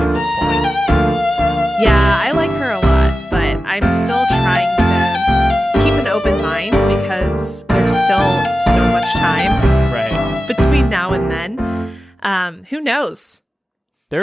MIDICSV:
0, 0, Header, 1, 4, 480
1, 0, Start_track
1, 0, Key_signature, -1, "major"
1, 0, Tempo, 484262
1, 1846, Time_signature, 4, 2, 24, 8
1, 10013, Tempo, 488998
1, 13846, End_track
2, 0, Start_track
2, 0, Title_t, "Violin"
2, 0, Program_c, 0, 40
2, 163, Note_on_c, 0, 82, 100
2, 636, Note_on_c, 0, 79, 87
2, 651, Note_off_c, 0, 82, 0
2, 877, Note_on_c, 0, 77, 95
2, 892, Note_off_c, 0, 79, 0
2, 1810, Note_on_c, 0, 76, 89
2, 1825, Note_off_c, 0, 77, 0
2, 2295, Note_off_c, 0, 76, 0
2, 2301, Note_on_c, 0, 76, 74
2, 3492, Note_off_c, 0, 76, 0
2, 4050, Note_on_c, 0, 79, 82
2, 4291, Note_on_c, 0, 81, 94
2, 4306, Note_off_c, 0, 79, 0
2, 4518, Note_on_c, 0, 77, 85
2, 4533, Note_off_c, 0, 81, 0
2, 4753, Note_on_c, 0, 81, 94
2, 4768, Note_off_c, 0, 77, 0
2, 5106, Note_on_c, 0, 79, 99
2, 5121, Note_off_c, 0, 81, 0
2, 5454, Note_on_c, 0, 77, 85
2, 5469, Note_off_c, 0, 79, 0
2, 5701, Note_off_c, 0, 77, 0
2, 5713, Note_on_c, 0, 76, 90
2, 6007, Note_off_c, 0, 76, 0
2, 6012, Note_on_c, 0, 74, 72
2, 6339, Note_on_c, 0, 76, 80
2, 6353, Note_off_c, 0, 74, 0
2, 6668, Note_on_c, 0, 74, 72
2, 6683, Note_off_c, 0, 76, 0
2, 7142, Note_off_c, 0, 74, 0
2, 7861, Note_on_c, 0, 79, 92
2, 8133, Note_on_c, 0, 81, 94
2, 8148, Note_off_c, 0, 79, 0
2, 8374, Note_on_c, 0, 77, 93
2, 8389, Note_off_c, 0, 81, 0
2, 8949, Note_on_c, 0, 81, 99
2, 8964, Note_off_c, 0, 77, 0
2, 9310, Note_on_c, 0, 79, 85
2, 9325, Note_off_c, 0, 81, 0
2, 9531, Note_off_c, 0, 79, 0
2, 9537, Note_on_c, 0, 76, 88
2, 10948, Note_off_c, 0, 76, 0
2, 13846, End_track
3, 0, Start_track
3, 0, Title_t, "Grand piano"
3, 0, Program_c, 1, 0
3, 0, Note_on_c, 1, 38, 79
3, 0, Note_on_c, 1, 50, 82
3, 0, Note_on_c, 1, 53, 66
3, 0, Note_on_c, 1, 58, 66
3, 0, Note_on_c, 1, 65, 77
3, 121, Note_off_c, 1, 58, 0
3, 121, Note_off_c, 1, 65, 0
3, 122, Note_off_c, 1, 50, 0
3, 122, Note_off_c, 1, 53, 0
3, 123, Note_off_c, 1, 38, 0
3, 404, Note_on_c, 1, 53, 44
3, 406, Note_on_c, 1, 38, 58
3, 406, Note_on_c, 1, 50, 55
3, 408, Note_on_c, 1, 65, 52
3, 409, Note_on_c, 1, 58, 44
3, 606, Note_off_c, 1, 38, 0
3, 606, Note_off_c, 1, 53, 0
3, 608, Note_off_c, 1, 50, 0
3, 608, Note_off_c, 1, 58, 0
3, 608, Note_off_c, 1, 65, 0
3, 869, Note_on_c, 1, 50, 80
3, 869, Note_on_c, 1, 58, 67
3, 871, Note_on_c, 1, 38, 82
3, 873, Note_on_c, 1, 53, 68
3, 876, Note_on_c, 1, 65, 76
3, 1079, Note_off_c, 1, 58, 0
3, 1080, Note_off_c, 1, 38, 0
3, 1080, Note_off_c, 1, 50, 0
3, 1081, Note_off_c, 1, 53, 0
3, 1082, Note_off_c, 1, 65, 0
3, 1365, Note_on_c, 1, 50, 51
3, 1366, Note_on_c, 1, 38, 53
3, 1366, Note_on_c, 1, 53, 41
3, 1369, Note_on_c, 1, 58, 39
3, 1375, Note_on_c, 1, 65, 50
3, 1567, Note_off_c, 1, 38, 0
3, 1567, Note_off_c, 1, 53, 0
3, 1569, Note_off_c, 1, 58, 0
3, 1571, Note_off_c, 1, 50, 0
3, 1572, Note_off_c, 1, 65, 0
3, 1831, Note_on_c, 1, 48, 80
3, 1833, Note_on_c, 1, 55, 62
3, 1835, Note_on_c, 1, 36, 76
3, 1835, Note_on_c, 1, 52, 61
3, 1838, Note_on_c, 1, 64, 78
3, 2040, Note_off_c, 1, 48, 0
3, 2040, Note_off_c, 1, 55, 0
3, 2042, Note_off_c, 1, 36, 0
3, 2042, Note_off_c, 1, 52, 0
3, 2043, Note_off_c, 1, 64, 0
3, 2305, Note_on_c, 1, 48, 45
3, 2306, Note_on_c, 1, 31, 52
3, 2306, Note_on_c, 1, 52, 40
3, 2312, Note_on_c, 1, 43, 54
3, 2312, Note_on_c, 1, 55, 40
3, 2313, Note_on_c, 1, 64, 51
3, 2518, Note_off_c, 1, 48, 0
3, 2519, Note_off_c, 1, 31, 0
3, 2519, Note_off_c, 1, 52, 0
3, 2521, Note_off_c, 1, 55, 0
3, 2522, Note_off_c, 1, 43, 0
3, 2522, Note_off_c, 1, 64, 0
3, 2797, Note_on_c, 1, 48, 78
3, 2799, Note_on_c, 1, 52, 62
3, 2802, Note_on_c, 1, 36, 81
3, 2802, Note_on_c, 1, 64, 76
3, 2806, Note_on_c, 1, 55, 62
3, 3010, Note_off_c, 1, 48, 0
3, 3010, Note_off_c, 1, 52, 0
3, 3011, Note_off_c, 1, 36, 0
3, 3011, Note_off_c, 1, 64, 0
3, 3013, Note_off_c, 1, 55, 0
3, 3285, Note_on_c, 1, 48, 41
3, 3286, Note_on_c, 1, 31, 53
3, 3287, Note_on_c, 1, 43, 51
3, 3287, Note_on_c, 1, 55, 39
3, 3287, Note_on_c, 1, 64, 47
3, 3288, Note_on_c, 1, 52, 40
3, 3498, Note_off_c, 1, 31, 0
3, 3498, Note_off_c, 1, 48, 0
3, 3499, Note_off_c, 1, 43, 0
3, 3499, Note_off_c, 1, 55, 0
3, 3499, Note_off_c, 1, 64, 0
3, 3500, Note_off_c, 1, 52, 0
3, 3777, Note_on_c, 1, 48, 69
3, 3783, Note_on_c, 1, 41, 77
3, 3783, Note_on_c, 1, 53, 75
3, 3784, Note_on_c, 1, 57, 59
3, 3786, Note_on_c, 1, 65, 74
3, 3987, Note_off_c, 1, 48, 0
3, 3990, Note_off_c, 1, 41, 0
3, 3990, Note_off_c, 1, 53, 0
3, 3990, Note_off_c, 1, 57, 0
3, 3991, Note_off_c, 1, 65, 0
3, 4259, Note_on_c, 1, 48, 51
3, 4262, Note_on_c, 1, 53, 41
3, 4262, Note_on_c, 1, 57, 41
3, 4267, Note_on_c, 1, 36, 54
3, 4269, Note_on_c, 1, 65, 50
3, 4470, Note_off_c, 1, 53, 0
3, 4470, Note_off_c, 1, 57, 0
3, 4471, Note_off_c, 1, 48, 0
3, 4473, Note_off_c, 1, 36, 0
3, 4473, Note_off_c, 1, 65, 0
3, 4735, Note_on_c, 1, 53, 82
3, 4736, Note_on_c, 1, 48, 69
3, 4736, Note_on_c, 1, 57, 65
3, 4738, Note_on_c, 1, 41, 83
3, 4741, Note_on_c, 1, 65, 72
3, 4946, Note_off_c, 1, 48, 0
3, 4946, Note_off_c, 1, 53, 0
3, 4946, Note_off_c, 1, 57, 0
3, 4947, Note_off_c, 1, 41, 0
3, 4949, Note_off_c, 1, 65, 0
3, 5229, Note_on_c, 1, 48, 54
3, 5229, Note_on_c, 1, 53, 40
3, 5230, Note_on_c, 1, 36, 51
3, 5234, Note_on_c, 1, 57, 42
3, 5237, Note_on_c, 1, 65, 47
3, 5431, Note_off_c, 1, 53, 0
3, 5432, Note_off_c, 1, 36, 0
3, 5432, Note_off_c, 1, 48, 0
3, 5434, Note_off_c, 1, 57, 0
3, 5435, Note_off_c, 1, 65, 0
3, 5689, Note_on_c, 1, 55, 59
3, 5691, Note_on_c, 1, 67, 78
3, 5693, Note_on_c, 1, 31, 76
3, 5693, Note_on_c, 1, 50, 65
3, 5694, Note_on_c, 1, 43, 83
3, 5694, Note_on_c, 1, 58, 64
3, 5900, Note_off_c, 1, 55, 0
3, 5900, Note_off_c, 1, 67, 0
3, 5901, Note_off_c, 1, 31, 0
3, 5902, Note_off_c, 1, 43, 0
3, 5902, Note_off_c, 1, 50, 0
3, 5902, Note_off_c, 1, 58, 0
3, 6180, Note_on_c, 1, 50, 54
3, 6180, Note_on_c, 1, 58, 41
3, 6183, Note_on_c, 1, 55, 42
3, 6184, Note_on_c, 1, 38, 54
3, 6192, Note_on_c, 1, 67, 54
3, 6384, Note_off_c, 1, 58, 0
3, 6386, Note_off_c, 1, 38, 0
3, 6386, Note_off_c, 1, 55, 0
3, 6387, Note_off_c, 1, 50, 0
3, 6390, Note_off_c, 1, 67, 0
3, 6655, Note_on_c, 1, 50, 73
3, 6661, Note_on_c, 1, 55, 69
3, 6661, Note_on_c, 1, 58, 64
3, 6662, Note_on_c, 1, 31, 84
3, 6663, Note_on_c, 1, 43, 88
3, 6668, Note_on_c, 1, 67, 77
3, 6859, Note_off_c, 1, 50, 0
3, 6862, Note_off_c, 1, 55, 0
3, 6862, Note_off_c, 1, 58, 0
3, 6863, Note_off_c, 1, 31, 0
3, 6863, Note_off_c, 1, 43, 0
3, 6865, Note_off_c, 1, 67, 0
3, 7134, Note_on_c, 1, 50, 52
3, 7140, Note_on_c, 1, 58, 45
3, 7142, Note_on_c, 1, 55, 42
3, 7145, Note_on_c, 1, 38, 56
3, 7145, Note_on_c, 1, 67, 52
3, 7340, Note_off_c, 1, 58, 0
3, 7341, Note_off_c, 1, 55, 0
3, 7342, Note_off_c, 1, 50, 0
3, 7343, Note_off_c, 1, 38, 0
3, 7343, Note_off_c, 1, 67, 0
3, 7622, Note_on_c, 1, 50, 73
3, 7628, Note_on_c, 1, 34, 85
3, 7628, Note_on_c, 1, 46, 84
3, 7630, Note_on_c, 1, 65, 76
3, 7632, Note_on_c, 1, 53, 66
3, 7632, Note_on_c, 1, 58, 68
3, 7820, Note_off_c, 1, 50, 0
3, 7823, Note_off_c, 1, 34, 0
3, 7823, Note_off_c, 1, 46, 0
3, 7824, Note_off_c, 1, 65, 0
3, 7825, Note_off_c, 1, 53, 0
3, 7825, Note_off_c, 1, 58, 0
3, 8105, Note_on_c, 1, 58, 45
3, 8106, Note_on_c, 1, 29, 57
3, 8110, Note_on_c, 1, 50, 48
3, 8110, Note_on_c, 1, 53, 43
3, 8113, Note_on_c, 1, 65, 53
3, 8115, Note_on_c, 1, 41, 54
3, 8301, Note_off_c, 1, 29, 0
3, 8301, Note_off_c, 1, 58, 0
3, 8303, Note_off_c, 1, 50, 0
3, 8303, Note_off_c, 1, 53, 0
3, 8305, Note_off_c, 1, 65, 0
3, 8306, Note_off_c, 1, 41, 0
3, 8587, Note_on_c, 1, 46, 83
3, 8588, Note_on_c, 1, 53, 67
3, 8589, Note_on_c, 1, 34, 87
3, 8589, Note_on_c, 1, 50, 70
3, 8591, Note_on_c, 1, 65, 77
3, 8593, Note_on_c, 1, 58, 64
3, 8782, Note_off_c, 1, 46, 0
3, 8783, Note_off_c, 1, 34, 0
3, 8783, Note_off_c, 1, 53, 0
3, 8784, Note_off_c, 1, 50, 0
3, 8784, Note_off_c, 1, 65, 0
3, 8785, Note_off_c, 1, 58, 0
3, 9067, Note_on_c, 1, 50, 42
3, 9068, Note_on_c, 1, 29, 55
3, 9068, Note_on_c, 1, 41, 51
3, 9068, Note_on_c, 1, 58, 41
3, 9071, Note_on_c, 1, 53, 40
3, 9072, Note_on_c, 1, 65, 51
3, 9262, Note_off_c, 1, 50, 0
3, 9263, Note_off_c, 1, 29, 0
3, 9263, Note_off_c, 1, 41, 0
3, 9263, Note_off_c, 1, 58, 0
3, 9264, Note_off_c, 1, 53, 0
3, 9265, Note_off_c, 1, 65, 0
3, 9375, Note_on_c, 1, 33, 49
3, 9424, Note_on_c, 1, 34, 62
3, 9425, Note_off_c, 1, 33, 0
3, 9479, Note_off_c, 1, 34, 0
3, 9484, Note_on_c, 1, 35, 66
3, 9538, Note_on_c, 1, 36, 81
3, 9538, Note_on_c, 1, 52, 70
3, 9538, Note_on_c, 1, 55, 60
3, 9539, Note_off_c, 1, 35, 0
3, 9542, Note_on_c, 1, 48, 75
3, 9544, Note_on_c, 1, 60, 63
3, 9544, Note_on_c, 1, 67, 74
3, 9737, Note_off_c, 1, 36, 0
3, 9737, Note_off_c, 1, 52, 0
3, 9737, Note_off_c, 1, 55, 0
3, 9739, Note_off_c, 1, 48, 0
3, 9740, Note_off_c, 1, 60, 0
3, 9740, Note_off_c, 1, 67, 0
3, 10016, Note_on_c, 1, 52, 45
3, 10017, Note_on_c, 1, 55, 40
3, 10017, Note_on_c, 1, 60, 39
3, 10020, Note_on_c, 1, 43, 53
3, 10021, Note_on_c, 1, 31, 52
3, 10024, Note_on_c, 1, 67, 49
3, 10217, Note_off_c, 1, 52, 0
3, 10217, Note_off_c, 1, 55, 0
3, 10217, Note_off_c, 1, 60, 0
3, 10219, Note_off_c, 1, 31, 0
3, 10219, Note_off_c, 1, 43, 0
3, 10221, Note_off_c, 1, 67, 0
3, 10481, Note_on_c, 1, 36, 77
3, 10484, Note_on_c, 1, 48, 78
3, 10484, Note_on_c, 1, 60, 63
3, 10487, Note_on_c, 1, 55, 59
3, 10488, Note_on_c, 1, 52, 66
3, 10488, Note_on_c, 1, 67, 80
3, 10694, Note_off_c, 1, 36, 0
3, 10695, Note_off_c, 1, 48, 0
3, 10695, Note_off_c, 1, 60, 0
3, 10696, Note_off_c, 1, 55, 0
3, 10697, Note_off_c, 1, 52, 0
3, 10697, Note_off_c, 1, 67, 0
3, 10978, Note_on_c, 1, 52, 45
3, 10979, Note_on_c, 1, 58, 37
3, 10980, Note_on_c, 1, 60, 39
3, 10982, Note_on_c, 1, 36, 51
3, 10984, Note_on_c, 1, 48, 51
3, 10985, Note_on_c, 1, 67, 46
3, 11187, Note_off_c, 1, 52, 0
3, 11188, Note_off_c, 1, 58, 0
3, 11188, Note_off_c, 1, 60, 0
3, 11189, Note_off_c, 1, 36, 0
3, 11190, Note_off_c, 1, 48, 0
3, 11191, Note_off_c, 1, 67, 0
3, 11459, Note_on_c, 1, 60, 48
3, 11465, Note_on_c, 1, 41, 46
3, 11465, Note_on_c, 1, 57, 44
3, 11465, Note_on_c, 1, 65, 52
3, 11666, Note_off_c, 1, 60, 0
3, 11669, Note_off_c, 1, 41, 0
3, 11669, Note_off_c, 1, 57, 0
3, 11669, Note_off_c, 1, 65, 0
3, 13846, End_track
4, 0, Start_track
4, 0, Title_t, "Upright bass"
4, 0, Program_c, 2, 32
4, 0, Note_on_c, 2, 38, 91
4, 131, Note_off_c, 2, 38, 0
4, 407, Note_on_c, 2, 38, 59
4, 607, Note_off_c, 2, 38, 0
4, 889, Note_on_c, 2, 38, 93
4, 1089, Note_off_c, 2, 38, 0
4, 1375, Note_on_c, 2, 38, 60
4, 1572, Note_off_c, 2, 38, 0
4, 1846, Note_on_c, 2, 36, 90
4, 2047, Note_off_c, 2, 36, 0
4, 2323, Note_on_c, 2, 31, 59
4, 2527, Note_off_c, 2, 31, 0
4, 2804, Note_on_c, 2, 36, 91
4, 3012, Note_off_c, 2, 36, 0
4, 3292, Note_on_c, 2, 31, 54
4, 3502, Note_off_c, 2, 31, 0
4, 3786, Note_on_c, 2, 41, 84
4, 3991, Note_off_c, 2, 41, 0
4, 4259, Note_on_c, 2, 36, 60
4, 4469, Note_off_c, 2, 36, 0
4, 4743, Note_on_c, 2, 41, 87
4, 4950, Note_off_c, 2, 41, 0
4, 5227, Note_on_c, 2, 36, 59
4, 5430, Note_off_c, 2, 36, 0
4, 5709, Note_on_c, 2, 31, 92
4, 5909, Note_off_c, 2, 31, 0
4, 6193, Note_on_c, 2, 38, 62
4, 6391, Note_off_c, 2, 38, 0
4, 6674, Note_on_c, 2, 31, 97
4, 6869, Note_off_c, 2, 31, 0
4, 7143, Note_on_c, 2, 38, 64
4, 7342, Note_off_c, 2, 38, 0
4, 7628, Note_on_c, 2, 34, 90
4, 7823, Note_off_c, 2, 34, 0
4, 8102, Note_on_c, 2, 29, 63
4, 8299, Note_off_c, 2, 29, 0
4, 8586, Note_on_c, 2, 34, 94
4, 8782, Note_off_c, 2, 34, 0
4, 9063, Note_on_c, 2, 29, 59
4, 9260, Note_off_c, 2, 29, 0
4, 9355, Note_on_c, 2, 33, 49
4, 9408, Note_off_c, 2, 33, 0
4, 9414, Note_on_c, 2, 34, 58
4, 9472, Note_off_c, 2, 34, 0
4, 9478, Note_on_c, 2, 35, 67
4, 9536, Note_off_c, 2, 35, 0
4, 9548, Note_on_c, 2, 36, 87
4, 9742, Note_off_c, 2, 36, 0
4, 10022, Note_on_c, 2, 31, 59
4, 10220, Note_off_c, 2, 31, 0
4, 10499, Note_on_c, 2, 36, 91
4, 10703, Note_off_c, 2, 36, 0
4, 10986, Note_on_c, 2, 36, 53
4, 11191, Note_off_c, 2, 36, 0
4, 11476, Note_on_c, 2, 41, 52
4, 11675, Note_off_c, 2, 41, 0
4, 13846, End_track
0, 0, End_of_file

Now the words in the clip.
at this point. Yeah, I like her a lot, but I'm still trying to keep an open mind because there's still so much time Right. between now and then. Um, who knows? There